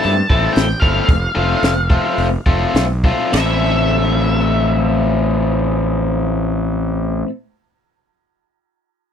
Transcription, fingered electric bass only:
0.05 G2
0.30 A1
0.56 A1
0.82 G1
1.09 F1
1.36 F1
1.63 F1
2.18 F1
2.47 F1
2.74 B1
3.34 A1

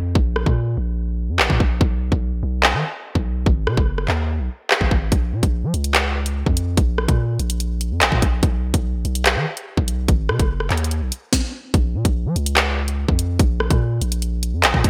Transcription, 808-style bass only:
Already playing: F2
0.15 A#1
0.46 A#2
0.77 A#1
1.29 F2
1.39 A#1
1.50 A#2
1.60 A#1
1.81 B1
2.12 B1
2.33 A#1
2.43 B1
2.74 D#3
3.15 B1
3.46 G#1
3.67 B2
3.77 F#1
4.08 D#2
4.39 B1
4.81 G#1
4.91 G#1
5.12 A#1
5.33 A#2
5.43 A#1
5.64 F3
5.74 C#2
6.46 F2
6.77 A#1
7.08 A#2
7.39 A#1
7.91 F2
8.02 A#1
8.12 A#2
8.22 A#1
8.43 B1
8.74 B1
8.95 A#1
9.05 B1
9.36 D#3
9.77 B1
10.08 G#1
10.29 B2
10.39 F#1
10.70 D#2
11.02 B1
11.74 A#1
11.95 A#2
12.05 A#1
12.26 F3
12.36 C#2
13.08 F2
13.39 A#1
13.70 A#2
14.02 A#1
14.53 F2
14.64 A#1
14.74 A#2
14.84 A#1

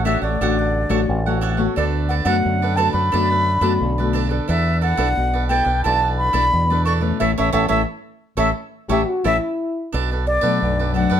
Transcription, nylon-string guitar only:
Already playing: A2
0.05 A3 C#4 F#4
0.41 D3 A3 F#4
0.90 A3 C#4 F#4
1.09 A2
1.27 A3 C#4 F#4
1.58 A3 B3 F#4
1.77 D3
2.26 A3 B3 F#4
2.45 D3
2.78 A3 B3 F#4
3.13 D3 A3 B3 F#4
3.62 A3 B3 F#4
3.82 D3
4.00 A3 B3 F#4
4.30 B3 D4 A4
4.50 E3
4.98 B3 D4 A4
5.17 B2
5.50 B3 D4 A4
5.85 E3 B3 D4 A4
6.34 B3 D4 A4
6.53 B2
6.71 B3 D4 A4
7.01 E3 A3 C#4
7.20 E3 A3 C#4
7.38 E3 A3 C#4
7.53 E3 A3 C#4
7.69 E3 A3 C#4
8.37 E3 A3 C#4
8.89 E3 A3 C#4
9.24 E3 A3 C#4
9.93 B2
10.42 F#3 A3 D4
10.62 F#2
10.95 F#3 A3 D4

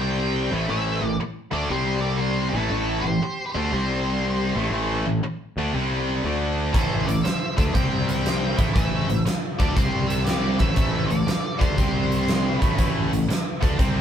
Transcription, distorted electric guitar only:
Already playing: C3 G3 C4
0.51 A2 E3 A3
0.69 A2 E3 A3
1.02 A2 E3
1.21 muted distorted electric guitar stroke
1.51 D3 A3 D4
1.71 C3 G3 C4
2.55 A2 E3 A3
2.71 A2 E3 A3
3.06 A2 E3
3.23 muted distorted electric guitar stroke
3.55 D3 A3 D4
3.72 C3 G3 C4
4.56 A2 E3 A3
4.73 A2 E3 A3
5.06 A2 E3
5.23 muted distorted electric guitar stroke
5.58 D3 A3 D4
5.74 C3 G3 C4
6.25 D3 A3 D4
6.74 A2 E3 A3
7.07 A2 E3
7.24 muted distorted electric guitar stroke
7.57 D3 A3 D4
7.73 C3 G3 C4
8.57 A2 E3 A3
8.75 A2 E3 A3
9.09 A2 E3
9.26 muted distorted electric guitar stroke
9.59 D3 A3 D4
9.76 C3 G3 C4
10.59 A2 E3 A3
10.77 A2 E3 A3
11.11 A2 E3
11.28 muted distorted electric guitar stroke
11.59 D3 A3 D4
11.77 C3 G3 C4
12.60 A2 E3 A3
12.77 A2 E3 A3
13.11 A2 E3
13.29 muted distorted electric guitar stroke
13.61 D3 A3 D4
13.78 C3 G3 C4

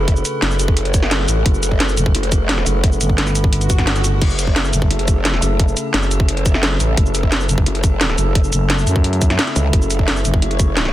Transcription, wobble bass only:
Already playing: F#1
0.42 F#1
1.28 A1
1.46 F#1
2.15 F#1
2.66 F#1
4.22 F#1
4.91 F#1
5.42 F#1
5.94 F#1
6.80 A1
6.97 F#1
7.66 F#1
8.18 F#1
9.56 C#2
9.73 F#1
10.42 F#1

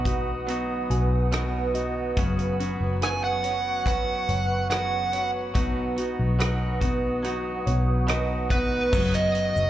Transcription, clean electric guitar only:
0.05 B3 D#4 F#4
0.47 F#3 B3 D#4 F#4
1.32 B2 F#3 B3 D#4 F#4
1.74 B3 D#4 F#4
2.17 F#2 C#3 F#3 B3 C#4 F#4
2.60 F#3 B3 C#4 F#4
3.02 F#2 C#3 F#3 B3 C#4 F#4
3.43 F#3 B3 C#4 F#4
3.86 F#3 B3 C#4 F#4
4.70 F#2 C#3 F#3 B3 C#4 F#4
5.12 F#3 B3 C#4 F#4
5.54 B2 F#3 B3 D#4 F#4
5.96 B3 D#4 F#4
6.39 B2 F#3 B3 D#4 F#4
6.81 B3 D#4 F#4
7.23 F#3 B3 D#4 F#4
8.07 B2 F#3 B3 D#4 F#4
8.49 B3 D#4 F#4
8.92 F#2 C#3 F#3 B3 C#4 F#4

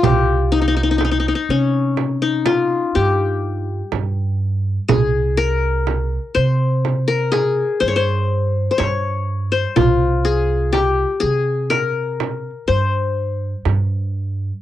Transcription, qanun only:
Already playing: F4
0.04 G4
0.52 D#4
0.62 D#4
0.68 D#4
0.77 D#4
0.83 D#4
0.91 D#4
0.98 D#4
1.05 D#4
1.12 D#4
1.20 D#4
1.28 D#4
1.35 D#4
1.50 C#4
2.22 D#4
2.46 F4
2.95 G4
4.88 G#4
5.37 A#4
6.35 C5
7.08 A#4
7.32 G#4
7.80 C5
7.88 C#5
7.96 C5
8.71 C5
8.78 C#5
9.52 C5
9.76 F4
10.25 G#4
10.73 G4
11.20 G#4
11.70 A#4
12.68 C5

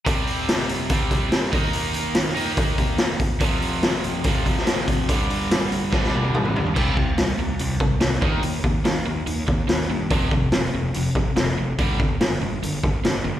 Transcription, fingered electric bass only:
6.76 C2
6.97 C2
7.18 C2
7.38 C2
7.60 C2
7.80 C2
8.00 C2
8.22 D#2
8.43 D#2
8.63 D#2
8.85 D#2
9.06 D#2
9.27 D#2
9.48 D#2
9.68 D#2
9.89 G2
10.10 F1
10.31 F1
10.52 F1
10.73 F1
10.93 F1
11.15 F1
11.35 F1
11.57 F1
11.79 G1
11.99 G1
12.21 G1
12.41 G1
12.63 G1
12.83 G1
13.04 G1
13.24 G1

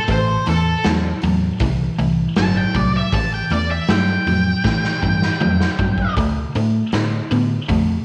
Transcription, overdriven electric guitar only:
0.09 A2 E3
0.47 A2 E3
0.84 A2 F#3
1.24 A2 F#3
1.61 A2 E3
1.99 A2 E3
2.37 A2 F#3
2.75 A2 F#3
3.14 A2 E3
3.52 A2 E3
3.90 A2 F#3
4.27 A2 F#3
4.65 A2 E3
5.02 A2 E3
5.41 A2 F#3
5.79 A2 F#3
6.17 D3 A3
6.56 D3 A3
6.93 D3 B3
7.31 D3 B3
7.68 D3 A3

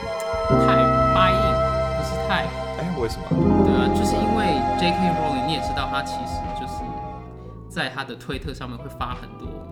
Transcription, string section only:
Already playing: A#4 C#5 G#5 C6
0.50 E5 G5
3.43 C4 D#5 F5

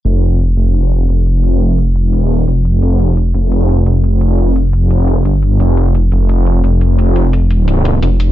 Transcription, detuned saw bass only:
0.05 F1
0.57 F1
1.09 F1
2.06 E1
2.33 D#1
2.48 F1
2.82 F1
3.34 F1
3.86 F1
5.25 G1
5.60 F1
6.12 F1
6.64 F1
8.03 F1

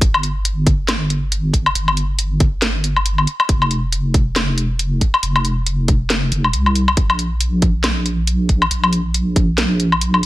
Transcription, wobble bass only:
0.01 G1
1.54 G1
1.75 G1
3.49 F1
4.36 F1
5.23 F1
6.32 F1
6.54 C2
6.97 A#1
8.49 A#1
8.71 A#1

